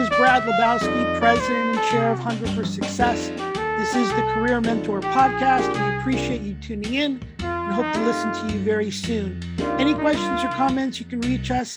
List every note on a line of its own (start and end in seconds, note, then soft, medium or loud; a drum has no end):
0.00 0.25 E2 medium
0.00 0.10 E5 loud
0.11 0.31 D5 loud
0.11 snare soft
0.27 0.80 D2 medium
0.27 0.49 E5 loud
0.27 kick soft
0.27 hi-hat pedal medium
0.27 ride medium
0.47 0.67 F5 loud
0.65 0.85 E5 loud
0.81 1.34 F2 loud
0.81 1.91 G3 medium
0.81 1.90 C4 medium
0.81 1.91 D#4 medium
0.81 1.91 F4 medium
0.81 1.91 A4 medium
0.81 1.20 D#5 medium
0.81 kick soft
0.81 ride medium
1.21 1.41 D5 loud
1.36 1.89 A2 medium
1.36 kick soft
1.36 hi-hat pedal medium
1.36 ride medium
1.40 1.76 C5 medium
1.73 2.26 A4 loud
1.73 snare soft
1.73 ride soft
1.90 2.44 C3 medium
1.90 kick soft
1.90 ride medium
2.28 snare medium
2.44 2.98 G2 loud
2.44 snare medium
2.44 hi-hat pedal medium
2.63 mid tom medium
2.81 snare loud
2.99 3.53 F2 medium
2.99 3.33 G3 medium
2.99 3.34 C4 medium
2.99 3.34 D#4 medium
2.99 3.34 F4 medium
2.99 3.34 A4 medium
2.99 kick medium
2.99 crash medium
3.18 snare soft
3.36 3.59 G4 medium
3.36 3.58 G4 medium
3.36 snare soft
3.55 3.90 D#2 medium
3.55 3.92 A4 medium
3.55 3.93 A4 medium
3.55 kick soft
3.55 hi-hat pedal medium
3.55 ride medium
3.92 4.12 G4 medium
3.92 4.13 G4 medium
3.92 muted upright bass stroke soft
3.92 snare medium
3.92 ride soft
4.09 4.63 C2 medium
4.09 4.48 A4 medium
4.09 4.49 A4 medium
4.09 kick soft
4.09 ride medium
4.48 ride soft
4.63 5.18 A1 medium
4.63 4.98 G3 medium
4.63 4.98 C4 medium
4.63 4.99 D#4 medium
4.63 4.99 F4 medium
4.63 4.99 A4 medium
4.63 kick soft
4.63 hi-hat pedal medium
4.63 ride medium
5.01 5.23 G4 medium
5.01 ride soft
5.19 5.72 A#1 medium
5.19 5.61 G#4 medium
5.19 5.60 G#4 medium
5.19 kick soft
5.19 ride medium
5.57 5.72 A#3 medium
5.57 5.73 C4 medium
5.57 5.73 D4 medium
5.57 5.73 F4 medium
5.57 5.75 G4 medium
5.57 5.73 G#4 medium
5.57 snare soft
5.74 6.27 C2 medium
5.74 5.98 G#4 medium
5.74 6.10 G#4 medium
5.74 kick soft
5.74 hi-hat pedal medium
5.74 ride medium
6.12 6.27 A#3 medium
6.12 6.27 C4 medium
6.12 6.28 D4 medium
6.12 6.28 F4 medium
6.12 6.28 G#4 medium
6.12 ride medium
6.29 6.82 D2 medium
6.29 kick soft
6.84 7.37 D#2 medium
6.84 kick soft
6.84 hi-hat pedal medium
6.84 ride medium
7.22 kick medium
7.39 7.92 F2 medium
7.39 7.80 F4 medium
7.39 7.81 F4 medium
7.39 kick soft
7.39 ride medium
7.78 7.98 D#4 medium
7.93 8.47 F#2 medium
7.93 8.79 A3 medium
7.93 8.79 C4 medium
7.93 8.79 D#4 medium
7.93 8.79 F4 medium
7.93 8.50 F4 medium
7.93 8.80 G4 medium
7.93 kick soft
7.93 hi-hat pedal soft
7.93 ride medium
8.48 9.02 G2 medium
8.48 kick soft
8.48 ride medium
9.03 9.57 F2 loud
9.03 kick soft
9.03 hi-hat pedal medium
9.03 ride medium
9.42 ride soft
9.58 9.75 D#2 medium
9.58 10.68 A#3 medium
9.58 10.68 C4 medium
9.58 10.68 D4 medium
9.58 10.68 D#4 medium
9.58 9.95 F4 medium
9.58 10.69 G4 medium
9.58 kick soft
9.58 snare soft
9.58 ride medium
9.62 9.96 F4 medium
9.75 9.93 C2 medium
9.93 10.11 A#1 medium
9.93 kick medium
9.98 10.17 D#4 medium
10.13 10.32 G2 medium
10.13 10.69 F4 medium
10.13 kick soft
10.13 hi-hat pedal medium
10.13 ride medium
10.30 10.47 D#2 medium
10.48 10.66 C2 medium
10.48 ride soft
10.68 11.21 F2 medium
10.68 kick soft
10.68 ride medium
11.22 11.59 C2 medium
11.22 kick soft
11.22 hi-hat pedal medium
11.22 ride medium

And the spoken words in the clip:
is Brad Lebowski, President and Chair of Hunger for Success. This is the Career Mentor Podcast. We appreciate you tuning in and hope to listen to you very soon. Any questions or comments, you can reach us